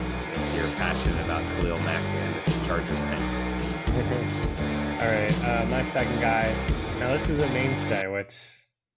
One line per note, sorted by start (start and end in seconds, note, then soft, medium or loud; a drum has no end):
0.00 0.18 B1 medium
0.06 crash medium
0.34 0.67 D2 medium
0.34 crash medium
0.77 0.99 C2 medium
0.77 snare soft
0.77 crash medium
1.05 1.58 E1 medium
1.05 kick loud
1.05 crash medium
1.47 crash medium
1.61 kick medium
1.76 2.29 G1 medium
1.76 crash medium
2.17 crash medium
2.46 2.78 B1 loud
2.46 snare loud
2.46 crash medium
2.88 3.10 D2 medium
2.88 crash medium
3.17 3.70 B1 medium
3.17 crash medium
3.59 snare soft
3.59 crash medium
3.87 4.40 G1 loud
3.87 kick loud
3.87 crash medium
4.29 crash medium
4.43 kick medium
4.57 4.89 D2 medium
4.57 crash medium
4.99 5.22 G1 medium
4.99 crash medium
5.28 5.81 B1 medium
5.28 snare loud
5.28 crash medium
5.70 crash medium
5.98 6.30 D2 medium
5.98 crash medium
6.40 6.62 C2 medium
6.40 snare soft
6.40 crash medium
6.68 7.21 E1 medium
6.68 kick loud
6.68 crash medium
7.11 crash medium
7.25 kick medium
7.39 7.92 G1 medium
7.39 crash medium
7.81 crash medium